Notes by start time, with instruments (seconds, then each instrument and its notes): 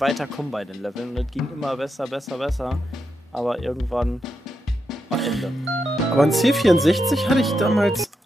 0.08 snare
0.30 snare
0.73 hi-hat pedal
0.95 snare
1.17 kick
1.39 high tom
1.61 snare
2.05 hi-hat pedal
2.27 snare
2.49 kick
2.71 floor tom
2.93 snare
3.36 hi-hat pedal
3.58 floor tom
3.80 kick
4.02 kick
4.24 snare
4.46 snare
4.67 kick, hi-hat pedal
4.89 snare
5.11 hollow-body jazz guitar E3 A#3 C#4, snare
5.32 tonewheel organ C3, kick, ride
5.67 tonewheel organ F5
5.86 tonewheel organ D#5
5.98 tonewheel organ A#2 E5, hollow-body jazz guitar E3 A#3 C#4, kick, snare, hi-hat pedal, ride
6.18 tonewheel organ G4
6.33 tonewheel organ A#4
6.42 ride
6.50 tonewheel organ C#5
6.64 tonewheel organ G2 C5, kick, ride
6.77 tonewheel organ C#5
6.90 tonewheel organ C5
6.99 tonewheel organ A#4
7.17 tonewheel organ C5
7.30 tonewheel organ G#2, hollow-body jazz guitar E3 A#3 C#4, kick, snare, hi-hat pedal, ride
7.34 tonewheel organ C#5
7.49 tonewheel organ C5
7.65 tonewheel organ B4
7.83 tonewheel organ A#4
7.95 tonewheel organ A#2 G#4, kick, ride